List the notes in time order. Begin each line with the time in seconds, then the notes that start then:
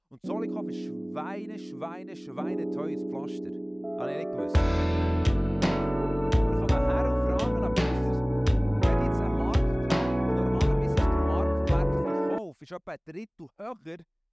0.24 F#3 B3 D4
0.29 E4 G#4
2.38 F#3 B3 D4
2.43 E4 G4
2.51 G#4
3.84 G#4 E5
4.02 F#4 D5
4.38 D4 B4
4.54 E1 F#3 B3 D4 E4 A4 D5 F#5 E6, kick, closed hi-hat, crash
5.25 F#1, kick, closed hi-hat
5.61 F#3 B3 D4 E4 G#4, snare, closed hi-hat
5.71 A4
6.00 A4
6.32 A1, kick, closed hi-hat
6.69 B1 F#3 B3 C#4 D4 A4 B4 C#5, kick, closed hi-hat
7.39 A1, closed hi-hat
7.44 B4
7.76 B1 F#3 B3 C#4 D4 A4 G#5, snare, closed hi-hat
8.46 G#1, kick, closed hi-hat
8.81 A1 F#3 B3 C#4 E4 G#4 G#5 C#6, kick, closed hi-hat
9.54 B1, kick, closed hi-hat
9.90 F#3 B3 C#4 E4 F#4, snare, closed hi-hat
10.28 A4
10.61 C#2, kick, closed hi-hat
10.96 D2 F#3 C#4 D4 E4 A4 C#5 F#5 A5, kick, closed hi-hat
11.01 A4
11.67 C#2 B4, kick, closed hi-hat
12.04 F#3 C#4 D4 E4 A4